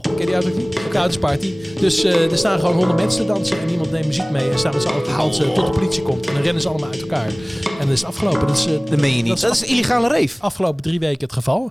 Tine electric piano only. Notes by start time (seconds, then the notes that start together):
0.05 F#3 E4 G#4
0.09 A4
1.79 D#4 G#4
1.99 E4 A4
2.13 F#4 B4
2.32 G#4 C#5
2.47 A4 D#5
2.66 B4 E5
2.80 B2 A3 D#4
2.84 C5
2.91 C#5
5.56 F#3 E4 G#4
5.60 A4
8.32 B2 A3 D#4
8.36 C#5